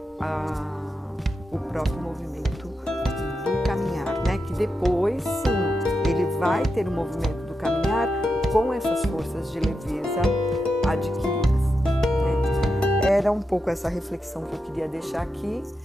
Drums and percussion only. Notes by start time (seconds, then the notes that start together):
1.26 kick
1.86 kick
2.46 kick
3.05 kick
3.65 kick
4.25 kick
4.85 kick
5.45 kick
6.05 kick
6.65 kick
7.25 kick
7.84 kick
8.44 kick
9.04 kick
9.64 kick
10.24 kick
10.84 kick
11.44 kick
12.04 kick
12.63 kick